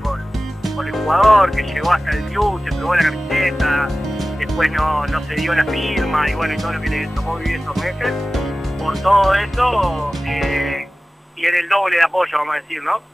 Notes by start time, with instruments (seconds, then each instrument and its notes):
Already playing: grand piano G#2 D#3 C4 D#4 F#4 G#4 C5 D#5
0.05 picked electric bass G#1, kick, closed hi-hat
0.20 closed hi-hat
0.34 picked electric bass G#1, steel-string acoustic guitar C4, kick, closed hi-hat
0.49 closed hi-hat
0.63 picked electric bass G#1, steel-string acoustic guitar D#4, snare, closed hi-hat
0.93 picked electric bass G#1, grand piano C4 D#4 F#4 G#4 C5, snare, open hi-hat
1.09 closed hi-hat
1.22 picked electric bass C#2, grand piano G#2 C4 C#4 F4 G#4 C5, string section C#3 G#3 F4 C5, steel-string acoustic guitar C#4, kick, closed hi-hat
1.53 picked electric bass C#2, kick, closed hi-hat
1.67 steel-string acoustic guitar D#4, closed hi-hat
1.83 picked electric bass C#2, snare, closed hi-hat
1.98 closed hi-hat
2.12 picked electric bass C#2, steel-string acoustic guitar D#4, kick, closed hi-hat
2.27 closed hi-hat
2.42 picked electric bass C#2, kick, closed hi-hat
2.57 closed hi-hat
2.71 picked electric bass C#2, steel-string acoustic guitar C#4, kick, closed hi-hat
2.86 closed hi-hat
2.99 picked electric bass C#2, steel-string acoustic guitar D#4, snare, closed hi-hat
3.30 picked electric bass C#2, grand piano C4 C#4 F4 G#4 C5, open hi-hat
3.45 closed hi-hat
3.60 picked electric bass C#2, grand piano G#2 C4 C#4 F4 G#4 C5, steel-string acoustic guitar C#4, kick, closed hi-hat
3.89 picked electric bass C#2, kick, closed hi-hat
4.04 steel-string acoustic guitar D#4, closed hi-hat
4.19 picked electric bass C#2, snare, closed hi-hat
4.49 picked electric bass C#2, steel-string acoustic guitar D#4, kick, closed hi-hat
4.64 closed hi-hat
4.78 picked electric bass C#2, kick, closed hi-hat
5.08 picked electric bass C#2, steel-string acoustic guitar C#4, kick, closed hi-hat
5.22 closed hi-hat
5.37 picked electric bass C#2, steel-string acoustic guitar D#4, snare, closed hi-hat
5.67 picked electric bass C#2, grand piano C4 C#4 F4 G#4 A#4, snare, open hi-hat
5.82 closed hi-hat
5.97 picked electric bass G#1, grand piano G#2 D#3 C4 D#4 F#4 G#4 C5, string section D#3 C4 F#4, steel-string acoustic guitar C4, kick, closed hi-hat
6.14 closed hi-hat
6.27 picked electric bass G#1, kick, closed hi-hat
6.42 steel-string acoustic guitar D#4, closed hi-hat
6.57 picked electric bass G#1, snare, closed hi-hat
6.73 closed hi-hat
6.86 picked electric bass G#1, steel-string acoustic guitar D#4, kick, closed hi-hat
7.03 closed hi-hat
7.16 picked electric bass G#1, kick, closed hi-hat
7.31 closed hi-hat
7.45 picked electric bass G#1, steel-string acoustic guitar C4, kick, closed hi-hat
7.61 closed hi-hat
7.75 picked electric bass G#1, steel-string acoustic guitar D#4, snare, closed hi-hat
8.04 picked electric bass G#1, grand piano C4 D#4 F#4 G#4 C5, open hi-hat
8.20 closed hi-hat
8.34 picked electric bass C#2, grand piano G#2 C#4 F4 G#4 A#4 C#5, string section C#3 A#3 F4, steel-string acoustic guitar C#4, kick, closed hi-hat
8.64 picked electric bass C#2, kick, closed hi-hat
8.79 steel-string acoustic guitar D#4, closed hi-hat
8.94 picked electric bass C#2, snare, closed hi-hat
9.23 picked electric bass C#2, steel-string acoustic guitar D#4, kick, closed hi-hat
9.39 closed hi-hat
9.53 picked electric bass C#2, kick, closed hi-hat
9.83 picked electric bass C#2, steel-string acoustic guitar C#4, kick, closed hi-hat
9.98 closed hi-hat
10.13 picked electric bass C#2, steel-string acoustic guitar C#4, snare
10.27 grand piano F5 G#5, high tom
10.41 grand piano C#2 F4 G#4 A#4 C#5, picked electric bass C#2, string section C#3 G#3 A#3 F4, steel-string acoustic guitar C#4, kick, crash